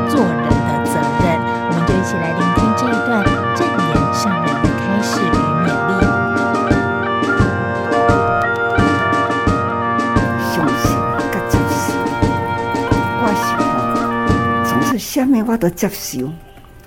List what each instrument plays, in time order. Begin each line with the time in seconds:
Already playing: bagpipes A#2 A#3
0.07 bagpipes D5
0.15 bagpipes C5, snare
0.38 bagpipes C5 D5
0.49 bagpipes A#4, concert bass drum, snare
0.85 snare
1.02 snare
1.19 concert bass drum, snare
1.54 snare
1.71 snare
1.77 bagpipes D5 F5
1.88 bagpipes C5, concert bass drum, snare
2.23 snare
2.39 bagpipes D5, snare
2.56 bagpipes D#5, concert bass drum, snare
2.87 bagpipes F5 G5
2.92 snare
3.22 bagpipes D5 G5
3.26 concert bass drum, snare
3.35 bagpipes D#5 F5
3.44 bagpipes D5
3.54 bagpipes C5
3.60 bagpipes D5, snare
3.75 bagpipes F5, snare
3.79 bagpipes D5
3.93 bagpipes D#5 F5, concert bass drum, snare
4.27 bagpipes D5 F5
4.37 bagpipes D#5
4.44 bagpipes D5, snare
4.53 bagpipes D5 F5
4.64 bagpipes C5, concert bass drum, snare
4.99 snare
5.13 bagpipes D5 F5, snare
5.33 bagpipes D#5, concert bass drum, snare
5.65 bagpipes F5 G5, snare
5.99 bagpipes F5 G5, concert bass drum, snare
6.36 snare
6.54 bagpipes D#5, snare
6.67 bagpipes F5 G5, concert bass drum, snare
7.03 bagpipes D5 G5
7.22 snare
7.28 bagpipes F5
7.32 bagpipes D5
7.39 bagpipes C5, concert bass drum, snare
7.74 snare
7.91 bagpipes D5, snare
8.09 bagpipes D#5, concert bass drum, snare
8.45 bagpipes F5
8.75 bagpipes G5, concert bass drum, snare
8.79 bagpipes D5
9.13 snare
9.26 bagpipes F5
9.30 bagpipes D5, snare
9.47 bagpipes D#5, concert bass drum, snare
9.69 bagpipes D#5 F5
9.82 bagpipes D5
9.98 snare
10.16 bagpipes C5, concert bass drum, snare
10.50 snare
10.63 bagpipes F5, snare
10.68 bagpipes D5
10.84 bagpipes D#5, concert bass drum, snare
11.14 bagpipes F5
11.18 bagpipes C5, snare
11.53 bagpipes A#4, concert bass drum, snare
11.71 snare
11.88 snare
12.05 snare
12.22 concert bass drum, snare
12.57 snare
12.74 snare
12.88 bagpipes A#4 C5, concert bass drum, snare
13.26 snare
13.42 bagpipes D5
13.55 bagpipes D#5 F5
13.60 snare
13.77 snare
13.95 snare
14.01 bagpipes D#5 F5
14.11 bagpipes D5
14.29 concert bass drum, snare
14.64 snare
14.81 snare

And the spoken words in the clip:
做人的责任，我们就一起来聆听这一段正言上人的开示与勉励。相信跟接受，我是吼，总是下面我都接受，